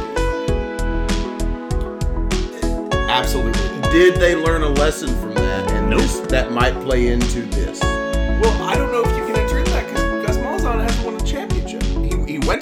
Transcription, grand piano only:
0, 0, Header, 1, 2, 480
1, 0, Start_track
1, 0, Key_signature, 3, "minor"
1, 0, Tempo, 612245
1, 378, Time_signature, 4, 2, 24, 8
1, 9830, End_track
2, 0, Start_track
2, 0, Title_t, "Grand piano"
2, 0, Program_c, 0, 0
2, 0, Note_on_c, 0, 69, 97
2, 127, Note_on_c, 0, 71, 109
2, 143, Note_off_c, 0, 69, 0
2, 2021, Note_off_c, 0, 71, 0
2, 2285, Note_on_c, 0, 73, 111
2, 2993, Note_off_c, 0, 73, 0
2, 3005, Note_on_c, 0, 73, 107
2, 4180, Note_off_c, 0, 73, 0
2, 4204, Note_on_c, 0, 71, 100
2, 4433, Note_off_c, 0, 71, 0
2, 4445, Note_on_c, 0, 69, 84
2, 5380, Note_off_c, 0, 69, 0
2, 6126, Note_on_c, 0, 73, 112
2, 6844, Note_on_c, 0, 71, 93
2, 6874, Note_off_c, 0, 73, 0
2, 7084, Note_on_c, 0, 69, 93
2, 7099, Note_off_c, 0, 71, 0
2, 7324, Note_on_c, 0, 71, 103
2, 7338, Note_off_c, 0, 69, 0
2, 7804, Note_on_c, 0, 73, 97
2, 7825, Note_off_c, 0, 71, 0
2, 8499, Note_off_c, 0, 73, 0
2, 9830, End_track
0, 0, End_of_file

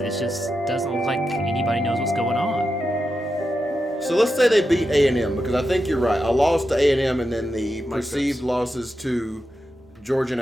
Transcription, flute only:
0, 0, Header, 1, 2, 480
1, 0, Start_track
1, 0, Key_signature, -2, "minor"
1, 0, Tempo, 882353
1, 744, Time_signature, 3, 2, 24, 8
1, 744, Tempo, 937500
1, 1224, Tempo, 1088929
1, 1704, Tempo, 1312910
1, 2184, Tempo, 1192843
1, 3624, Tempo, 1234568
1, 4442, End_track
2, 0, Start_track
2, 0, Title_t, "Flute"
2, 0, Program_c, 0, 73
2, 0, Note_on_c, 0, 74, 44
2, 262, Note_on_c, 0, 77, 51
2, 270, Note_off_c, 0, 74, 0
2, 489, Note_off_c, 0, 77, 0
2, 492, Note_on_c, 0, 79, 53
2, 740, Note_on_c, 0, 77, 57
2, 748, Note_off_c, 0, 79, 0
2, 1445, Note_on_c, 0, 75, 45
2, 1451, Note_off_c, 0, 77, 0
2, 1700, Note_on_c, 0, 74, 43
2, 1706, Note_off_c, 0, 75, 0
2, 1944, Note_on_c, 0, 72, 34
2, 1949, Note_off_c, 0, 74, 0
2, 2179, Note_off_c, 0, 72, 0
2, 2182, Note_on_c, 0, 67, 29
2, 3491, Note_off_c, 0, 67, 0
2, 4442, End_track
0, 0, End_of_file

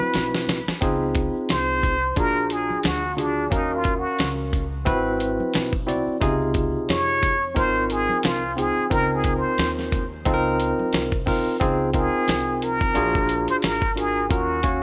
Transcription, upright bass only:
0, 0, Header, 1, 3, 480
1, 0, Start_track
1, 0, Key_signature, -5, "major"
1, 0, Tempo, 674157
1, 585, Time_signature, 4, 2, 24, 8
1, 10552, End_track
2, 0, Start_track
2, 0, Title_t, "Upright bass"
2, 0, Program_c, 0, 32
2, 103, Note_on_c, 0, 35, 96
2, 462, Note_off_c, 0, 35, 0
2, 582, Note_on_c, 0, 37, 97
2, 941, Note_off_c, 0, 37, 0
2, 1064, Note_on_c, 0, 36, 94
2, 1520, Note_off_c, 0, 36, 0
2, 1545, Note_on_c, 0, 34, 88
2, 1903, Note_off_c, 0, 34, 0
2, 2023, Note_on_c, 0, 38, 91
2, 2480, Note_off_c, 0, 38, 0
2, 2506, Note_on_c, 0, 39, 105
2, 2863, Note_off_c, 0, 39, 0
2, 2986, Note_on_c, 0, 37, 99
2, 3442, Note_off_c, 0, 37, 0
2, 3466, Note_on_c, 0, 32, 105
2, 3824, Note_off_c, 0, 32, 0
2, 3947, Note_on_c, 0, 35, 97
2, 4304, Note_off_c, 0, 35, 0
2, 4424, Note_on_c, 0, 37, 111
2, 4783, Note_off_c, 0, 37, 0
2, 4905, Note_on_c, 0, 41, 86
2, 5361, Note_off_c, 0, 41, 0
2, 5385, Note_on_c, 0, 32, 89
2, 5743, Note_off_c, 0, 32, 0
2, 5865, Note_on_c, 0, 36, 86
2, 6223, Note_off_c, 0, 36, 0
2, 6345, Note_on_c, 0, 37, 93
2, 6703, Note_off_c, 0, 37, 0
2, 6821, Note_on_c, 0, 39, 106
2, 7279, Note_off_c, 0, 39, 0
2, 7307, Note_on_c, 0, 37, 104
2, 7664, Note_off_c, 0, 37, 0
2, 7782, Note_on_c, 0, 36, 93
2, 8141, Note_off_c, 0, 36, 0
2, 8267, Note_on_c, 0, 37, 103
2, 8624, Note_off_c, 0, 37, 0
2, 8741, Note_on_c, 0, 36, 95
2, 9199, Note_off_c, 0, 36, 0
2, 9223, Note_on_c, 0, 34, 100
2, 9582, Note_off_c, 0, 34, 0
2, 9708, Note_on_c, 0, 32, 93
2, 10162, Note_off_c, 0, 32, 0
2, 10185, Note_on_c, 0, 39, 109
2, 10543, Note_off_c, 0, 39, 0
2, 10552, End_track
3, 0, Start_track
3, 0, Title_t, "Muted upright bass strokes"
3, 480, Note_on_c, 9, 29, 49
3, 551, Note_off_c, 9, 29, 0
3, 960, Note_on_c, 9, 29, 41
3, 1032, Note_off_c, 9, 29, 0
3, 1924, Note_on_c, 9, 29, 45
3, 1995, Note_off_c, 9, 29, 0
3, 2884, Note_on_c, 9, 29, 44
3, 2955, Note_off_c, 9, 29, 0
3, 3842, Note_on_c, 9, 29, 51
3, 3913, Note_off_c, 9, 29, 0
3, 4324, Note_on_c, 9, 29, 50
3, 4395, Note_off_c, 9, 29, 0
3, 4805, Note_on_c, 9, 29, 45
3, 4876, Note_off_c, 9, 29, 0
3, 5761, Note_on_c, 9, 29, 51
3, 5832, Note_off_c, 9, 29, 0
3, 6243, Note_on_c, 9, 29, 49
3, 6314, Note_off_c, 9, 29, 0
3, 6720, Note_on_c, 9, 29, 46
3, 6792, Note_off_c, 9, 29, 0
3, 7679, Note_on_c, 9, 29, 48
3, 7751, Note_off_c, 9, 29, 0
3, 8162, Note_on_c, 9, 29, 55
3, 8234, Note_off_c, 9, 29, 0
3, 8640, Note_on_c, 9, 29, 42
3, 8711, Note_off_c, 9, 29, 0
3, 9602, Note_on_c, 9, 29, 46
3, 9673, Note_off_c, 9, 29, 0
3, 10552, End_track
0, 0, End_of_file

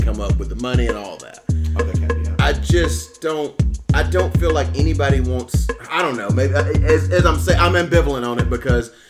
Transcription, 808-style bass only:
0, 0, Header, 1, 2, 480
1, 0, Start_track
1, 0, Tempo, 600000
1, 1195, Time_signature, 4, 2, 24, 8
1, 7045, End_track
2, 0, Start_track
2, 0, Title_t, "808-style bass"
2, 0, Program_c, 0, 38
2, 0, Note_on_c, 0, 34, 94
2, 237, Note_on_c, 0, 32, 119
2, 249, Note_off_c, 0, 34, 0
2, 440, Note_off_c, 0, 32, 0
2, 1193, Note_on_c, 0, 39, 106
2, 1500, Note_off_c, 0, 39, 0
2, 1554, Note_on_c, 0, 39, 100
2, 1861, Note_off_c, 0, 39, 0
2, 1913, Note_on_c, 0, 37, 93
2, 2118, Note_off_c, 0, 37, 0
2, 2158, Note_on_c, 0, 39, 111
2, 2361, Note_off_c, 0, 39, 0
2, 2876, Note_on_c, 0, 37, 95
2, 2978, Note_off_c, 0, 37, 0
2, 3116, Note_on_c, 0, 40, 109
2, 3422, Note_off_c, 0, 40, 0
2, 3478, Note_on_c, 0, 40, 93
2, 3783, Note_off_c, 0, 40, 0
2, 3833, Note_on_c, 0, 42, 89
2, 4038, Note_off_c, 0, 42, 0
2, 4077, Note_on_c, 0, 40, 105
2, 4281, Note_off_c, 0, 40, 0
2, 5036, Note_on_c, 0, 42, 104
2, 5341, Note_off_c, 0, 42, 0
2, 5396, Note_on_c, 0, 42, 98
2, 5702, Note_off_c, 0, 42, 0
2, 5752, Note_on_c, 0, 40, 91
2, 5957, Note_off_c, 0, 40, 0
2, 5997, Note_on_c, 0, 42, 109
2, 6200, Note_off_c, 0, 42, 0
2, 6715, Note_on_c, 0, 40, 93
2, 6817, Note_off_c, 0, 40, 0
2, 6954, Note_on_c, 0, 32, 102
2, 7045, Note_off_c, 0, 32, 0
2, 7045, End_track
0, 0, End_of_file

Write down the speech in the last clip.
come up with the money and all that. oh they can yeah. I just don't. I don't feel like anybody wants. I don't know. Maybe uh, as, as I'm saying, I'm ambivalent on it because